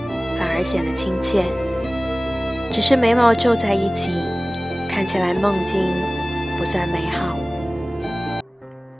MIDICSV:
0, 0, Header, 1, 6, 480
1, 0, Start_track
1, 0, Tempo, 877193
1, 48, Time_signature, 3, 2, 24, 8
1, 2448, Tempo, 888889
1, 4571, End_track
2, 0, Start_track
2, 0, Title_t, "Violin"
2, 0, Program_c, 0, 40
2, 54, Note_on_c, 0, 76, 80
2, 300, Note_on_c, 0, 74, 75
2, 308, Note_off_c, 0, 76, 0
2, 426, Note_on_c, 0, 70, 66
2, 434, Note_off_c, 0, 74, 0
2, 533, Note_on_c, 0, 72, 83
2, 541, Note_off_c, 0, 70, 0
2, 1006, Note_on_c, 0, 76, 85
2, 1014, Note_off_c, 0, 72, 0
2, 1486, Note_off_c, 0, 76, 0
2, 1491, Note_on_c, 0, 77, 98
2, 2212, Note_on_c, 0, 79, 88
2, 2220, Note_off_c, 0, 77, 0
2, 2687, Note_on_c, 0, 81, 86
2, 2695, Note_off_c, 0, 79, 0
2, 2805, Note_on_c, 0, 82, 75
2, 2813, Note_off_c, 0, 81, 0
2, 2920, Note_off_c, 0, 82, 0
2, 2923, Note_on_c, 0, 81, 102
2, 3882, Note_on_c, 0, 77, 74
2, 3890, Note_off_c, 0, 81, 0
2, 4124, Note_off_c, 0, 77, 0
2, 4357, Note_on_c, 0, 79, 101
2, 4571, Note_off_c, 0, 79, 0
2, 4571, End_track
3, 0, Start_track
3, 0, Title_t, "Upright piano"
3, 0, Program_c, 1, 0
3, 0, Control_c, 1, 64, 127
3, 0, Note_on_c, 1, 41, 40
3, 0, Note_on_c, 1, 57, 42
3, 0, Note_on_c, 1, 62, 40
3, 0, Note_on_c, 1, 65, 42
3, 50, Note_on_c, 1, 36, 60
3, 59, Control_c, 1, 64, 0
3, 60, Note_off_c, 1, 62, 0
3, 60, Note_off_c, 1, 65, 0
3, 62, Note_off_c, 1, 57, 0
3, 63, Note_off_c, 1, 41, 0
3, 161, Control_c, 1, 64, 127
3, 165, Note_off_c, 1, 36, 0
3, 167, Note_on_c, 1, 64, 43
3, 171, Note_on_c, 1, 70, 48
3, 275, Note_off_c, 1, 64, 0
3, 277, Note_off_c, 1, 70, 0
3, 287, Note_on_c, 1, 60, 47
3, 403, Note_on_c, 1, 64, 42
3, 405, Note_on_c, 1, 70, 47
3, 477, Note_off_c, 1, 60, 0
3, 620, Note_off_c, 1, 64, 0
3, 621, Note_off_c, 1, 70, 0
3, 641, Note_on_c, 1, 64, 42
3, 643, Note_on_c, 1, 70, 50
3, 749, Note_off_c, 1, 64, 0
3, 750, Note_off_c, 1, 70, 0
3, 763, Note_on_c, 1, 43, 45
3, 882, Note_on_c, 1, 64, 44
3, 884, Note_on_c, 1, 70, 50
3, 954, Note_off_c, 1, 43, 0
3, 990, Note_off_c, 1, 64, 0
3, 991, Note_off_c, 1, 70, 0
3, 996, Note_on_c, 1, 60, 49
3, 1118, Note_on_c, 1, 64, 44
3, 1119, Note_on_c, 1, 70, 46
3, 1191, Note_off_c, 1, 60, 0
3, 1228, Note_off_c, 1, 64, 0
3, 1229, Note_off_c, 1, 70, 0
3, 1232, Note_on_c, 1, 43, 45
3, 1358, Note_on_c, 1, 64, 43
3, 1359, Note_on_c, 1, 70, 47
3, 1430, Note_off_c, 1, 43, 0
3, 1469, Note_off_c, 1, 64, 0
3, 1470, Note_off_c, 1, 70, 0
3, 1477, Note_on_c, 1, 41, 61
3, 1493, Control_c, 1, 64, 0
3, 1589, Control_c, 1, 64, 127
3, 1595, Note_on_c, 1, 65, 42
3, 1596, Note_on_c, 1, 69, 50
3, 1597, Note_off_c, 1, 41, 0
3, 1708, Note_off_c, 1, 65, 0
3, 1709, Note_off_c, 1, 69, 0
3, 1719, Note_on_c, 1, 60, 50
3, 1840, Note_on_c, 1, 65, 47
3, 1844, Note_on_c, 1, 69, 51
3, 1915, Note_off_c, 1, 60, 0
3, 2063, Note_off_c, 1, 65, 0
3, 2065, Note_off_c, 1, 69, 0
3, 2085, Note_on_c, 1, 65, 43
3, 2087, Note_on_c, 1, 69, 51
3, 2195, Note_off_c, 1, 65, 0
3, 2196, Note_off_c, 1, 69, 0
3, 2207, Note_on_c, 1, 48, 45
3, 2331, Note_on_c, 1, 65, 46
3, 2335, Note_on_c, 1, 69, 45
3, 2401, Note_off_c, 1, 48, 0
3, 2438, Note_off_c, 1, 65, 0
3, 2441, Note_off_c, 1, 69, 0
3, 2453, Note_on_c, 1, 60, 48
3, 2570, Note_on_c, 1, 65, 42
3, 2573, Note_on_c, 1, 69, 51
3, 2641, Note_off_c, 1, 60, 0
3, 2676, Note_off_c, 1, 65, 0
3, 2678, Note_off_c, 1, 69, 0
3, 2693, Note_on_c, 1, 48, 47
3, 2807, Note_on_c, 1, 69, 49
3, 2808, Note_on_c, 1, 65, 46
3, 2881, Note_off_c, 1, 48, 0
3, 2914, Note_off_c, 1, 69, 0
3, 2915, Note_off_c, 1, 65, 0
3, 2927, Note_on_c, 1, 38, 63
3, 2936, Control_c, 1, 64, 0
3, 3017, Control_c, 1, 64, 127
3, 3041, Note_on_c, 1, 65, 43
3, 3043, Note_off_c, 1, 38, 0
3, 3044, Note_on_c, 1, 69, 47
3, 3152, Note_off_c, 1, 65, 0
3, 3153, Note_off_c, 1, 69, 0
3, 3164, Note_on_c, 1, 60, 50
3, 3285, Note_on_c, 1, 65, 48
3, 3288, Note_on_c, 1, 69, 50
3, 3358, Note_off_c, 1, 60, 0
3, 3504, Note_off_c, 1, 65, 0
3, 3506, Note_off_c, 1, 69, 0
3, 3525, Note_on_c, 1, 65, 45
3, 3525, Note_on_c, 1, 69, 51
3, 3633, Note_off_c, 1, 65, 0
3, 3633, Note_off_c, 1, 69, 0
3, 3647, Note_on_c, 1, 45, 45
3, 3772, Note_on_c, 1, 65, 41
3, 3773, Note_on_c, 1, 69, 47
3, 3838, Note_off_c, 1, 45, 0
3, 3877, Note_off_c, 1, 65, 0
3, 3877, Note_off_c, 1, 69, 0
3, 3888, Note_on_c, 1, 60, 49
3, 4010, Note_on_c, 1, 65, 44
3, 4013, Note_on_c, 1, 69, 48
3, 4079, Note_off_c, 1, 60, 0
3, 4116, Note_off_c, 1, 65, 0
3, 4118, Note_off_c, 1, 69, 0
3, 4129, Note_on_c, 1, 45, 43
3, 4254, Note_on_c, 1, 65, 42
3, 4255, Note_on_c, 1, 69, 47
3, 4320, Note_off_c, 1, 45, 0
3, 4359, Note_off_c, 1, 65, 0
3, 4360, Note_off_c, 1, 69, 0
3, 4374, Note_on_c, 1, 34, 55
3, 4377, Control_c, 1, 64, 0
3, 4480, Control_c, 1, 64, 127
3, 4488, Note_off_c, 1, 34, 0
3, 4491, Note_on_c, 1, 62, 41
3, 4493, Note_on_c, 1, 69, 45
3, 4571, Note_off_c, 1, 62, 0
3, 4571, Note_off_c, 1, 69, 0
3, 4571, End_track
4, 0, Start_track
4, 0, Title_t, "Cello"
4, 0, Program_c, 2, 42
4, 49, Note_on_c, 2, 60, 62
4, 526, Note_on_c, 2, 64, 60
4, 534, Note_off_c, 2, 60, 0
4, 775, Note_on_c, 2, 65, 61
4, 783, Note_off_c, 2, 64, 0
4, 1015, Note_on_c, 2, 64, 70
4, 1023, Note_off_c, 2, 65, 0
4, 1487, Note_off_c, 2, 64, 0
4, 1490, Note_on_c, 2, 62, 70
4, 1977, Note_on_c, 2, 60, 60
4, 1985, Note_off_c, 2, 62, 0
4, 2213, Note_on_c, 2, 62, 59
4, 2221, Note_off_c, 2, 60, 0
4, 2455, Note_on_c, 2, 60, 64
4, 2463, Note_off_c, 2, 62, 0
4, 2934, Note_on_c, 2, 65, 69
4, 2942, Note_off_c, 2, 60, 0
4, 3177, Note_on_c, 2, 62, 66
4, 3185, Note_off_c, 2, 65, 0
4, 3404, Note_off_c, 2, 62, 0
4, 3407, Note_on_c, 2, 65, 65
4, 3649, Note_on_c, 2, 64, 60
4, 3657, Note_off_c, 2, 65, 0
4, 3882, Note_on_c, 2, 62, 60
4, 3890, Note_off_c, 2, 64, 0
4, 4123, Note_on_c, 2, 65, 70
4, 4131, Note_off_c, 2, 62, 0
4, 4571, Note_off_c, 2, 65, 0
4, 4571, End_track
5, 0, Start_track
5, 0, Title_t, "String section"
5, 0, Program_c, 3, 48
5, 46, Note_on_c, 3, 70, 50
5, 47, Note_on_c, 3, 76, 52
5, 50, Note_on_c, 3, 60, 52
5, 1483, Note_off_c, 3, 70, 0
5, 1483, Note_off_c, 3, 76, 0
5, 1485, Note_on_c, 3, 69, 56
5, 1486, Note_on_c, 3, 53, 55
5, 2920, Note_off_c, 3, 60, 0
5, 2927, Note_on_c, 3, 60, 54
5, 4346, Note_off_c, 3, 60, 0
5, 4361, Note_off_c, 3, 69, 0
5, 4367, Note_on_c, 3, 58, 51
5, 4368, Note_off_c, 3, 53, 0
5, 4368, Note_on_c, 3, 69, 52
5, 4370, Note_on_c, 3, 62, 49
5, 4571, Note_off_c, 3, 58, 0
5, 4571, Note_off_c, 3, 62, 0
5, 4571, Note_off_c, 3, 69, 0
5, 4571, End_track
6, 0, Start_track
6, 0, Title_t, "Double bass"
6, 0, Program_c, 4, 43
6, 0, Note_on_c, 4, 34, 57
6, 52, Note_on_c, 4, 36, 58
6, 60, Note_off_c, 4, 34, 0
6, 1486, Note_on_c, 4, 29, 64
6, 1494, Note_off_c, 4, 36, 0
6, 2926, Note_on_c, 4, 38, 68
6, 2934, Note_off_c, 4, 29, 0
6, 4369, Note_on_c, 4, 34, 62
6, 4377, Note_off_c, 4, 38, 0
6, 4571, Note_off_c, 4, 34, 0
6, 4571, End_track
0, 0, End_of_file